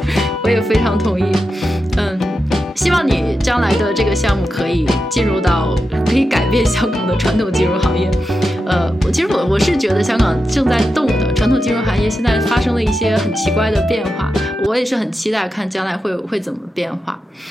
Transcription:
Already playing: clean electric guitar B4
0.03 fingered electric bass D2
0.15 clean electric guitar E3 B3 D4 G4 B4, snare, ride
0.33 muted fingered electric bass stroke
0.44 fingered electric bass G2, reed electric piano G3 D4 F#4, clean electric guitar A4, muted clean electric guitar stroke, ride
0.61 muted clean electric guitar stroke
0.74 fingered electric bass E2, clean electric guitar E3 B3 D4 G4 B4, reed electric piano G3 D4 F#4, kick, ride
1.04 ride
1.20 fingered electric bass G2, reed electric piano G3 D4 F#4
1.33 muted clean electric guitar stroke, snare, ride
1.49 muted clean electric guitar stroke
1.62 fingered electric bass E2, clean electric guitar E3 B3 D4 G4, ride
1.79 muted clean electric guitar stroke
1.92 fingered electric bass E2, muted clean electric guitar stroke, kick, ride
2.08 muted clean electric guitar stroke
2.20 clean electric guitar E3 B3 D4 G4, muted fingered electric bass stroke, ride
2.38 fingered electric bass D2, muted clean electric guitar stroke
2.51 clean electric guitar E3 B3 D4 G4, snare, ride
2.68 muted fingered electric bass stroke
2.81 fingered electric bass D2, reed electric piano G3 D4 F#4, muted clean electric guitar stroke, ride
2.97 muted clean electric guitar stroke
3.10 fingered electric bass C2, clean electric guitar C3 B3 E4 G4, reed electric piano B3 D4 E4, kick, ride
3.40 kick, ride
3.57 fingered electric bass E2, reed electric piano B3 D4 E4
3.70 clean electric guitar B4, muted clean electric guitar stroke, snare, ride
3.85 muted clean electric guitar stroke
3.98 fingered electric bass C2, clean electric guitar C3 B3 E4 G4, ride
4.15 muted clean electric guitar stroke
4.28 fingered electric bass C2, muted clean electric guitar stroke, kick, ride
4.45 muted clean electric guitar stroke
4.57 clean electric guitar C3 B3 E4 G4, muted fingered electric bass stroke, ride
4.73 fingered electric bass B1, muted clean electric guitar stroke
4.86 clean electric guitar C3 B3 E4 G4 B4, snare, ride
5.16 fingered electric bass C2, reed electric piano B3 D4 E4, clean electric guitar A4, muted clean electric guitar stroke, ride
5.33 muted clean electric guitar stroke
5.46 fingered electric bass B1, clean electric guitar B2 F#3 A3 D#4 B4, reed electric piano A3 D#4 F#4, kick, ride
5.77 kick, ride
5.92 fingered electric bass D#2, reed electric piano A3 D#4 F#4
6.06 muted clean electric guitar stroke, snare, ride
6.22 muted clean electric guitar stroke
6.35 fingered electric bass B1, clean electric guitar B2 F#3 A3 D#4 B4, ride
6.51 muted clean electric guitar stroke
6.64 fingered electric bass B1, clean electric guitar D#5, muted clean electric guitar stroke, kick, ride
6.81 muted clean electric guitar stroke
6.93 clean electric guitar B2 F#3 A3 D#4 A4, muted fingered electric bass stroke, ride
7.10 fingered electric bass A1, clean electric guitar B4, muted clean electric guitar stroke
7.23 clean electric guitar B2 F#3 A3 D#4, snare, ride
7.41 muted fingered electric bass stroke
7.53 fingered electric bass D#2, reed electric piano A3 D#4 F#4, clean electric guitar B4, muted clean electric guitar stroke, ride
7.70 muted clean electric guitar stroke
7.83 fingered electric bass E2, clean electric guitar E3 B3 D4 G4, reed electric piano G3 D4 F#4, kick, ride
8.13 kick, ride
8.29 fingered electric bass G2, reed electric piano G3 D4 F#4
8.42 muted clean electric guitar stroke, snare, ride
8.59 muted clean electric guitar stroke
8.71 fingered electric bass E2, clean electric guitar E3 B3 D4 G4, ride
8.88 muted clean electric guitar stroke
9.01 fingered electric bass E2, muted clean electric guitar stroke, kick, ride
9.17 muted clean electric guitar stroke
9.29 clean electric guitar E3 B3 D4 G4, muted fingered electric bass stroke, ride
9.47 fingered electric bass D2, muted clean electric guitar stroke
9.60 clean electric guitar E3 B3 D4 G4, snare, ride
9.76 muted fingered electric bass stroke
9.89 fingered electric bass G2, reed electric piano G3 D4 F#4, muted clean electric guitar stroke, ride
10.06 muted clean electric guitar stroke
10.19 fingered electric bass B1, clean electric guitar B2 F#3 A3 D#4, reed electric piano A3 D#4 F#4, kick, ride
10.49 ride
10.66 fingered electric bass D#2, reed electric piano A3 D#4 F#4
10.79 muted clean electric guitar stroke, snare, ride
10.94 muted clean electric guitar stroke
11.08 fingered electric bass B1, clean electric guitar B2 F#3 A3 D#4 B4, ride
11.24 muted clean electric guitar stroke
11.37 fingered electric bass B1, clean electric guitar D#5, muted clean electric guitar stroke, kick, ride
11.54 muted clean electric guitar stroke
11.67 clean electric guitar B2 F#3 A3 D#4 A4, muted fingered electric bass stroke, ride
11.84 fingered electric bass A1, clean electric guitar B4
11.97 clean electric guitar B2 F#3 A3 D#4, kick
12.14 muted fingered electric bass stroke
12.27 fingered electric bass D#2, reed electric piano A3 D#4 A4, clean electric guitar G4, muted clean electric guitar stroke, kick
12.43 muted clean electric guitar stroke, snare
12.56 fingered electric bass E2, clean electric guitar E3 B3 D4 G4, reed electric piano G3 D4 F#4, kick, closed hi-hat
12.87 clean electric guitar A5, kick, closed hi-hat
13.03 fingered electric bass G2, reed electric piano G3 D4 E4, clean electric guitar E5
13.16 clean electric guitar D5, muted clean electric guitar stroke, snare, closed hi-hat
13.33 clean electric guitar G5, muted clean electric guitar stroke
13.45 fingered electric bass E2, clean electric guitar E3 B3 D4 G4 D5, closed hi-hat
13.62 clean electric guitar B4, muted clean electric guitar stroke
13.75 fingered electric bass E2, clean electric guitar E5, muted clean electric guitar stroke, kick, closed hi-hat
13.91 clean electric guitar B4, muted clean electric guitar stroke
14.04 clean electric guitar E3 B3 D4 G4 A4, muted fingered electric bass stroke, closed hi-hat
14.21 fingered electric bass D2, muted clean electric guitar stroke
14.34 clean electric guitar E3 B3 D4 G4, snare, closed hi-hat
14.51 muted fingered electric bass stroke

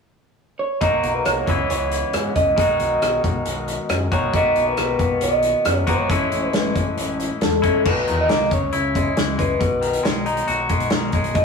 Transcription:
0.59 clean electric guitar C#5
0.81 picked electric bass B1, clean electric guitar B2 F#3 A#3 D#4 F#4 D#5, kick, closed hi-hat
1.04 picked electric bass B1, closed hi-hat
1.15 clean electric guitar B4
1.25 picked electric bass C2, clean electric guitar C#5, cross-stick, closed hi-hat
1.46 picked electric bass C#2, clean electric guitar C#3 E3 G#3 B3 E4, kick, closed hi-hat
1.70 picked electric bass C#2, clean electric guitar C#5, closed hi-hat
1.92 closed hi-hat
2.13 picked electric bass G#2, cross-stick, closed hi-hat
2.35 picked electric bass C#2, clean electric guitar D#5, kick, closed hi-hat
2.56 picked electric bass B1, clean electric guitar B2 D#3 G#3 D#4 F#4, kick, closed hi-hat
2.80 picked electric bass B1, closed hi-hat
3.01 picked electric bass B1, cross-stick, closed hi-hat
3.24 picked electric bass B1, kick, closed hi-hat
3.45 picked electric bass B1, closed hi-hat
3.68 closed hi-hat
3.89 picked electric bass F#2, cross-stick, closed hi-hat
4.12 picked electric bass B1, clean electric guitar B2 D#3 G#3 D#4 F#4 C#5, kick, closed hi-hat
4.33 picked electric bass B1, clean electric guitar B2 D#3 A#3 B3 F#4 D#5, kick, closed hi-hat
4.56 picked electric bass B1, closed hi-hat
4.68 clean electric guitar B4
4.77 picked electric bass B1, clean electric guitar B4, cross-stick, closed hi-hat
4.99 picked electric bass B1, kick, closed hi-hat
5.21 picked electric bass B1, clean electric guitar D#5, closed hi-hat
5.43 closed hi-hat
5.65 picked electric bass F#2, cross-stick, closed hi-hat
5.74 clean electric guitar C#5
5.87 picked electric bass G#1, clean electric guitar B2 D#3 A#3 B3 F#4 C#5, kick, closed hi-hat
6.09 picked electric bass A1, clean electric guitar A2 E3 G#3 C#4 E4, kick, closed hi-hat
6.32 picked electric bass A1, closed hi-hat
6.49 clean electric guitar B4
6.53 picked electric bass A1, snare, closed hi-hat
6.75 picked electric bass A1, kick, closed hi-hat
6.98 picked electric bass A1, closed hi-hat
7.20 closed hi-hat
7.41 picked electric bass E2, clean electric guitar A4, snare, closed hi-hat
7.62 picked electric bass A1, clean electric guitar A2 E3 G#3 C#4 E4, kick, closed hi-hat
7.85 picked electric bass B1, clean electric guitar B2 B4, kick, crash
8.07 picked electric bass E2, clean electric guitar D#3, closed hi-hat
8.21 clean electric guitar D#5
8.29 picked electric bass C2, clean electric guitar A#3, snare, closed hi-hat
8.51 picked electric bass C#2, clean electric guitar C#3 C#5, kick, closed hi-hat
8.73 picked electric bass C#2, clean electric guitar E4, closed hi-hat
8.95 clean electric guitar G#3, kick, closed hi-hat
9.17 picked electric bass C#2, clean electric guitar E3, snare, closed hi-hat
9.38 clean electric guitar G#3 B4, kick, closed hi-hat
9.60 picked electric bass B1, clean electric guitar B2, kick, closed hi-hat
9.82 clean electric guitar D#3, closed hi-hat
9.93 closed hi-hat
10.03 picked electric bass B1, clean electric guitar G#3, snare, closed hi-hat
10.26 clean electric guitar D#4, closed hi-hat
10.37 closed hi-hat
10.48 picked electric bass B1, clean electric guitar F#4, closed hi-hat
10.69 picked electric bass B1, clean electric guitar G#3, kick, closed hi-hat
10.80 closed hi-hat
10.90 picked electric bass B1, clean electric guitar D#3, snare, closed hi-hat
11.12 picked electric bass B1, clean electric guitar G#3, kick, closed hi-hat
11.24 closed hi-hat
11.35 picked electric bass B1, clean electric guitar B2 D#5, kick, closed hi-hat

